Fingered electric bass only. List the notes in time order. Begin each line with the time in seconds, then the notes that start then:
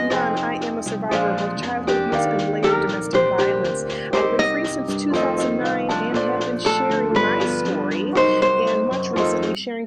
0.10 F1
0.86 C2
1.12 A#1
1.61 F2
2.12 D#2
2.87 A#1
3.13 A#1
3.63 D2
4.13 C2
4.88 G2
5.14 F2
5.63 C2
6.14 A#1
6.89 D2
7.15 G1
7.65 G2
8.15 C2
8.91 F#2
9.16 F2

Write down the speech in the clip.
None. I am a survivor of both childhood abuse and later domestic violence. I've been free since 2009 and have been sharing my story and much recently sharing